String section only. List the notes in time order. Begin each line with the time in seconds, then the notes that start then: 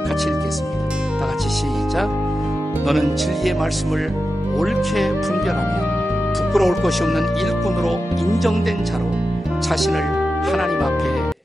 Already playing: D#3 C4 G5
1.37 F4
4.08 G3 A#3 G4
6.76 D3 G#3 F4
9.46 D#3 A#3 D4 G4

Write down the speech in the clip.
같이 읽겠습니다. 다 같이 시작. 너는 진리의 말씀을 옳게 분별하며 부끄러울 것이 없는 일꾼으로 인정된 자로 자신을 하나님 앞에